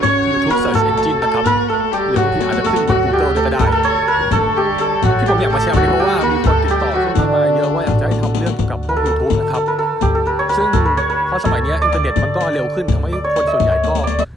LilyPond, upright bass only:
\new Staff \with { instrumentName = "Upright bass" } { \clef bass \time 6/8 \tempo 4. = 84 r2. | r2. | d,4. d,4. | d4. a,,4. |
d,4. d,4. | d4. a,,4. | d,4. d4. | d,4. d,4. |
d,4. d4. | d,4. d,4. | }